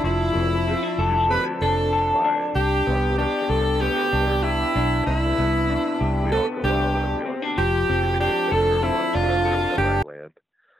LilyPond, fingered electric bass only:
\new Staff \with { instrumentName = "Fingered electric bass" } { \clef bass \time 4/4 \key c \major \tempo 4 = 96 f,,8 f,,8. r16 f,,8. r16 f,,4 r8 | c,8 c,8. r16 c,8. r16 c,4 b,,8 | c,8 c,8. r16 c,8. r16 c,4 r8 | f,,8 f,,8. r16 f,,8. r16 f,,4 fis,,8 | }